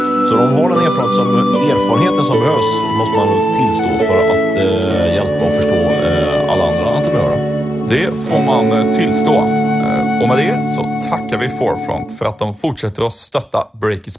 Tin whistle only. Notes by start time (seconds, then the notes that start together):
Already playing: E6
0.76 D6
1.00 D6 E6
1.26 C#6 D6
1.56 B5
1.94 C#6
2.32 B5
3.15 A5
3.79 F#5
4.02 E5
4.91 D5
8.30 F#5